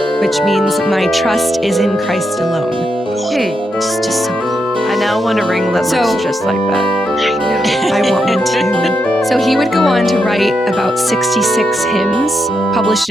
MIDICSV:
0, 0, Header, 1, 5, 480
1, 0, Start_track
1, 0, Key_signature, 0, "minor"
1, 0, Tempo, 683371
1, 707, Time_signature, 4, 2, 24, 8
1, 3105, Tempo, 663717
1, 6457, Key_signature, 1, "minor"
1, 7425, Tempo, 699301
1, 9254, End_track
2, 0, Start_track
2, 0, Title_t, "Flute"
2, 0, Program_c, 0, 73
2, 0, Note_on_c, 0, 77, 58
2, 219, Note_off_c, 0, 77, 0
2, 229, Note_on_c, 0, 81, 62
2, 534, Note_off_c, 0, 81, 0
2, 703, Note_on_c, 0, 76, 47
2, 1108, Note_off_c, 0, 76, 0
2, 1181, Note_on_c, 0, 71, 60
2, 1294, Note_on_c, 0, 72, 51
2, 1305, Note_off_c, 0, 71, 0
2, 1539, Note_on_c, 0, 74, 51
2, 1549, Note_off_c, 0, 72, 0
2, 1652, Note_off_c, 0, 74, 0
2, 1656, Note_on_c, 0, 76, 59
2, 1903, Note_on_c, 0, 77, 57
2, 1914, Note_off_c, 0, 76, 0
2, 2140, Note_off_c, 0, 77, 0
2, 2144, Note_on_c, 0, 80, 60
2, 2269, Note_on_c, 0, 76, 57
2, 2279, Note_off_c, 0, 80, 0
2, 2508, Note_off_c, 0, 76, 0
2, 2513, Note_on_c, 0, 77, 54
2, 2555, Note_off_c, 0, 77, 0
2, 2632, Note_on_c, 0, 84, 64
2, 3909, Note_off_c, 0, 84, 0
2, 4070, Note_on_c, 0, 81, 61
2, 4548, Note_on_c, 0, 83, 62
2, 4558, Note_off_c, 0, 81, 0
2, 5013, Note_off_c, 0, 83, 0
2, 5017, Note_on_c, 0, 79, 65
2, 5957, Note_off_c, 0, 79, 0
2, 5980, Note_on_c, 0, 81, 61
2, 6214, Note_off_c, 0, 81, 0
2, 6217, Note_on_c, 0, 79, 62
2, 6452, Note_off_c, 0, 79, 0
2, 6457, Note_on_c, 0, 78, 67
2, 7204, Note_off_c, 0, 78, 0
2, 7427, Note_on_c, 0, 79, 64
2, 7868, Note_off_c, 0, 79, 0
2, 7894, Note_on_c, 0, 83, 70
2, 8364, Note_off_c, 0, 83, 0
2, 8376, Note_on_c, 0, 83, 63
2, 9254, Note_off_c, 0, 83, 0
2, 9254, End_track
3, 0, Start_track
3, 0, Title_t, "Oboe"
3, 0, Program_c, 1, 68
3, 0, Note_on_c, 1, 72, 62
3, 226, Note_on_c, 1, 71, 72
3, 236, Note_off_c, 1, 72, 0
3, 385, Note_on_c, 1, 69, 64
3, 396, Note_off_c, 1, 71, 0
3, 546, Note_off_c, 1, 69, 0
3, 557, Note_on_c, 1, 67, 59
3, 626, Note_off_c, 1, 67, 0
3, 702, Note_on_c, 1, 67, 74
3, 1009, Note_off_c, 1, 67, 0
3, 1190, Note_on_c, 1, 68, 65
3, 2120, Note_off_c, 1, 68, 0
3, 2615, Note_on_c, 1, 64, 69
3, 2738, Note_on_c, 1, 65, 60
3, 2749, Note_off_c, 1, 64, 0
3, 2981, Note_on_c, 1, 67, 64
3, 2991, Note_off_c, 1, 65, 0
3, 3099, Note_on_c, 1, 69, 75
3, 3110, Note_off_c, 1, 67, 0
3, 3343, Note_off_c, 1, 69, 0
3, 3350, Note_on_c, 1, 71, 73
3, 3573, Note_off_c, 1, 71, 0
3, 3577, Note_on_c, 1, 72, 74
3, 3633, Note_off_c, 1, 72, 0
3, 3705, Note_on_c, 1, 69, 63
3, 3936, Note_off_c, 1, 69, 0
3, 3940, Note_on_c, 1, 71, 69
3, 4058, Note_on_c, 1, 72, 72
3, 4068, Note_off_c, 1, 71, 0
3, 4165, Note_off_c, 1, 72, 0
3, 4170, Note_on_c, 1, 71, 67
3, 4413, Note_off_c, 1, 71, 0
3, 4416, Note_on_c, 1, 72, 65
3, 4547, Note_on_c, 1, 74, 81
3, 4558, Note_off_c, 1, 72, 0
3, 4773, Note_off_c, 1, 74, 0
3, 4778, Note_on_c, 1, 67, 76
3, 5016, Note_on_c, 1, 69, 77
3, 5027, Note_off_c, 1, 67, 0
3, 5247, Note_off_c, 1, 69, 0
3, 5251, Note_on_c, 1, 71, 76
3, 5489, Note_on_c, 1, 72, 82
3, 5500, Note_off_c, 1, 71, 0
3, 5607, Note_off_c, 1, 72, 0
3, 5611, Note_on_c, 1, 74, 80
3, 5854, Note_on_c, 1, 76, 76
3, 5865, Note_off_c, 1, 74, 0
3, 5955, Note_on_c, 1, 72, 84
3, 5966, Note_off_c, 1, 76, 0
3, 6448, Note_on_c, 1, 74, 100
3, 6459, Note_off_c, 1, 72, 0
3, 6576, Note_on_c, 1, 72, 79
3, 6587, Note_off_c, 1, 74, 0
3, 6807, Note_off_c, 1, 72, 0
3, 6811, Note_on_c, 1, 71, 80
3, 6866, Note_off_c, 1, 71, 0
3, 6932, Note_on_c, 1, 69, 95
3, 7048, Note_on_c, 1, 74, 84
3, 7059, Note_off_c, 1, 69, 0
3, 7299, Note_on_c, 1, 72, 73
3, 7310, Note_off_c, 1, 74, 0
3, 7413, Note_off_c, 1, 72, 0
3, 7417, Note_on_c, 1, 71, 75
3, 7644, Note_on_c, 1, 69, 74
3, 7654, Note_off_c, 1, 71, 0
3, 7894, Note_on_c, 1, 67, 72
3, 7905, Note_off_c, 1, 69, 0
3, 8128, Note_off_c, 1, 67, 0
3, 8132, Note_on_c, 1, 66, 64
3, 8364, Note_off_c, 1, 66, 0
3, 8368, Note_on_c, 1, 66, 72
3, 8681, Note_off_c, 1, 66, 0
3, 8849, Note_on_c, 1, 64, 56
3, 9254, Note_off_c, 1, 64, 0
3, 9254, End_track
4, 0, Start_track
4, 0, Title_t, "Harpsichord"
4, 0, Program_c, 2, 6
4, 0, Note_on_c, 2, 38, 44
4, 0, Note_on_c, 2, 62, 36
4, 0, Note_on_c, 2, 65, 37
4, 0, Note_on_c, 2, 69, 38
4, 200, Note_off_c, 2, 38, 0
4, 233, Note_on_c, 2, 50, 43
4, 333, Note_off_c, 2, 62, 0
4, 334, Note_off_c, 2, 65, 0
4, 335, Note_off_c, 2, 69, 0
4, 469, Note_on_c, 2, 62, 34
4, 472, Note_on_c, 2, 65, 35
4, 476, Note_on_c, 2, 69, 37
4, 641, Note_off_c, 2, 62, 0
4, 643, Note_off_c, 2, 65, 0
4, 645, Note_off_c, 2, 69, 0
4, 683, Note_off_c, 2, 50, 0
4, 702, Note_on_c, 2, 40, 45
4, 942, Note_on_c, 2, 59, 36
4, 944, Note_on_c, 2, 64, 36
4, 1156, Note_off_c, 2, 40, 0
4, 1187, Note_on_c, 2, 44, 40
4, 1289, Note_off_c, 2, 59, 0
4, 1290, Note_off_c, 2, 64, 0
4, 1422, Note_on_c, 2, 59, 37
4, 1426, Note_on_c, 2, 64, 37
4, 1596, Note_off_c, 2, 59, 0
4, 1599, Note_off_c, 2, 64, 0
4, 1639, Note_off_c, 2, 44, 0
4, 1667, Note_on_c, 2, 47, 38
4, 1911, Note_on_c, 2, 59, 30
4, 1912, Note_on_c, 2, 64, 39
4, 2118, Note_off_c, 2, 47, 0
4, 2149, Note_on_c, 2, 44, 44
4, 2255, Note_off_c, 2, 59, 0
4, 2255, Note_off_c, 2, 64, 0
4, 2380, Note_on_c, 2, 59, 33
4, 2384, Note_on_c, 2, 64, 37
4, 2555, Note_off_c, 2, 59, 0
4, 2558, Note_off_c, 2, 64, 0
4, 2600, Note_off_c, 2, 44, 0
4, 2618, Note_on_c, 2, 45, 43
4, 2858, Note_on_c, 2, 57, 34
4, 2860, Note_on_c, 2, 60, 34
4, 2863, Note_on_c, 2, 64, 33
4, 3071, Note_off_c, 2, 45, 0
4, 3094, Note_on_c, 2, 47, 41
4, 3204, Note_off_c, 2, 57, 0
4, 3205, Note_off_c, 2, 60, 0
4, 3207, Note_off_c, 2, 64, 0
4, 3341, Note_on_c, 2, 57, 39
4, 3345, Note_on_c, 2, 60, 36
4, 3348, Note_on_c, 2, 64, 39
4, 3515, Note_off_c, 2, 57, 0
4, 3517, Note_off_c, 2, 60, 0
4, 3519, Note_off_c, 2, 64, 0
4, 3551, Note_off_c, 2, 47, 0
4, 3581, Note_on_c, 2, 45, 43
4, 3816, Note_on_c, 2, 57, 32
4, 3819, Note_on_c, 2, 60, 35
4, 3822, Note_on_c, 2, 64, 39
4, 4033, Note_off_c, 2, 45, 0
4, 4056, Note_on_c, 2, 41, 43
4, 4165, Note_off_c, 2, 57, 0
4, 4167, Note_off_c, 2, 60, 0
4, 4169, Note_off_c, 2, 64, 0
4, 4300, Note_on_c, 2, 57, 34
4, 4304, Note_on_c, 2, 60, 33
4, 4306, Note_on_c, 2, 64, 37
4, 4344, Note_off_c, 2, 41, 0
4, 4474, Note_off_c, 2, 57, 0
4, 4477, Note_off_c, 2, 60, 0
4, 4478, Note_off_c, 2, 64, 0
4, 4545, Note_on_c, 2, 43, 41
4, 4783, Note_on_c, 2, 59, 36
4, 4787, Note_on_c, 2, 62, 35
4, 4789, Note_on_c, 2, 67, 39
4, 4997, Note_off_c, 2, 43, 0
4, 5020, Note_on_c, 2, 38, 46
4, 5130, Note_off_c, 2, 59, 0
4, 5133, Note_off_c, 2, 62, 0
4, 5134, Note_off_c, 2, 67, 0
4, 5261, Note_on_c, 2, 59, 39
4, 5263, Note_on_c, 2, 62, 44
4, 5265, Note_on_c, 2, 67, 43
4, 5435, Note_off_c, 2, 59, 0
4, 5436, Note_off_c, 2, 62, 0
4, 5437, Note_off_c, 2, 67, 0
4, 5473, Note_off_c, 2, 38, 0
4, 5498, Note_on_c, 2, 48, 46
4, 5738, Note_on_c, 2, 60, 42
4, 5742, Note_on_c, 2, 64, 38
4, 5748, Note_on_c, 2, 67, 45
4, 5948, Note_off_c, 2, 48, 0
4, 5973, Note_on_c, 2, 47, 48
4, 6082, Note_off_c, 2, 60, 0
4, 6085, Note_off_c, 2, 64, 0
4, 6089, Note_off_c, 2, 67, 0
4, 6220, Note_on_c, 2, 60, 40
4, 6223, Note_on_c, 2, 64, 40
4, 6226, Note_on_c, 2, 67, 40
4, 6392, Note_off_c, 2, 60, 0
4, 6394, Note_off_c, 2, 64, 0
4, 6395, Note_off_c, 2, 67, 0
4, 6425, Note_off_c, 2, 47, 0
4, 6451, Note_on_c, 2, 45, 53
4, 6692, Note_on_c, 2, 60, 39
4, 6697, Note_on_c, 2, 64, 38
4, 6701, Note_on_c, 2, 66, 40
4, 6905, Note_off_c, 2, 45, 0
4, 6934, Note_on_c, 2, 42, 48
4, 7040, Note_off_c, 2, 60, 0
4, 7043, Note_off_c, 2, 64, 0
4, 7046, Note_off_c, 2, 66, 0
4, 7176, Note_on_c, 2, 60, 42
4, 7178, Note_on_c, 2, 64, 44
4, 7184, Note_on_c, 2, 66, 47
4, 7353, Note_off_c, 2, 60, 0
4, 7354, Note_off_c, 2, 64, 0
4, 7358, Note_off_c, 2, 66, 0
4, 7392, Note_off_c, 2, 42, 0
4, 7417, Note_on_c, 2, 47, 50
4, 7655, Note_on_c, 2, 64, 37
4, 7656, Note_on_c, 2, 67, 40
4, 7826, Note_off_c, 2, 64, 0
4, 7827, Note_off_c, 2, 67, 0
4, 7864, Note_off_c, 2, 47, 0
4, 7891, Note_on_c, 2, 47, 47
4, 8132, Note_on_c, 2, 63, 36
4, 8133, Note_on_c, 2, 57, 36
4, 8139, Note_on_c, 2, 66, 39
4, 8306, Note_off_c, 2, 57, 0
4, 8306, Note_off_c, 2, 63, 0
4, 8310, Note_off_c, 2, 66, 0
4, 8345, Note_off_c, 2, 47, 0
4, 8373, Note_on_c, 2, 40, 41
4, 8617, Note_on_c, 2, 64, 33
4, 8618, Note_on_c, 2, 67, 38
4, 8833, Note_off_c, 2, 40, 0
4, 8853, Note_on_c, 2, 43, 41
4, 8966, Note_off_c, 2, 64, 0
4, 8967, Note_off_c, 2, 67, 0
4, 9103, Note_on_c, 2, 64, 33
4, 9108, Note_on_c, 2, 67, 38
4, 9144, Note_off_c, 2, 43, 0
4, 9254, Note_off_c, 2, 64, 0
4, 9254, Note_off_c, 2, 67, 0
4, 9254, End_track
5, 0, Start_track
5, 0, Title_t, "Bassoon"
5, 0, Program_c, 3, 70
5, 0, Note_on_c, 3, 38, 60
5, 198, Note_off_c, 3, 38, 0
5, 229, Note_on_c, 3, 50, 54
5, 699, Note_off_c, 3, 50, 0
5, 709, Note_on_c, 3, 40, 63
5, 1177, Note_off_c, 3, 40, 0
5, 1189, Note_on_c, 3, 44, 50
5, 1658, Note_off_c, 3, 44, 0
5, 1665, Note_on_c, 3, 47, 53
5, 2135, Note_off_c, 3, 47, 0
5, 2144, Note_on_c, 3, 44, 49
5, 2616, Note_off_c, 3, 44, 0
5, 2626, Note_on_c, 3, 45, 66
5, 3094, Note_off_c, 3, 45, 0
5, 3102, Note_on_c, 3, 47, 55
5, 3583, Note_on_c, 3, 45, 57
5, 3594, Note_off_c, 3, 47, 0
5, 4057, Note_off_c, 3, 45, 0
5, 4062, Note_on_c, 3, 41, 48
5, 4369, Note_off_c, 3, 41, 0
5, 4541, Note_on_c, 3, 43, 66
5, 4995, Note_off_c, 3, 43, 0
5, 5017, Note_on_c, 3, 38, 65
5, 5503, Note_on_c, 3, 48, 66
5, 5514, Note_off_c, 3, 38, 0
5, 5975, Note_off_c, 3, 48, 0
5, 5980, Note_on_c, 3, 47, 56
5, 6448, Note_off_c, 3, 47, 0
5, 6458, Note_on_c, 3, 45, 68
5, 6928, Note_off_c, 3, 45, 0
5, 6934, Note_on_c, 3, 42, 61
5, 7411, Note_off_c, 3, 42, 0
5, 7421, Note_on_c, 3, 47, 66
5, 7883, Note_off_c, 3, 47, 0
5, 7898, Note_on_c, 3, 47, 54
5, 8366, Note_off_c, 3, 47, 0
5, 8373, Note_on_c, 3, 40, 59
5, 8850, Note_off_c, 3, 40, 0
5, 8863, Note_on_c, 3, 43, 52
5, 9170, Note_off_c, 3, 43, 0
5, 9254, End_track
0, 0, End_of_file